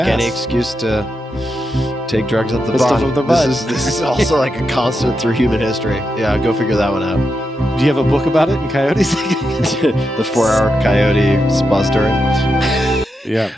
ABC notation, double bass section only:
X:1
M:6/8
L:1/8
Q:3/8=46
K:C
V:1 name="Double bass section" clef=bass
C,, C,, C,, C,, C,, C,, | C,, C,, C,, C,, C,, C,, | C,, C,, C,, C,, C,, C,, | C,, C,, C,, C,, C,, C,, |
C,,3 C,,3 |]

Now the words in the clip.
any excuse to take drugs up the bung. stuff up their this is this is also like a constant through human history. Yeah, go figure that one out. Do you have a book about it in coyotes? the four-hour coyote suppository. yeah.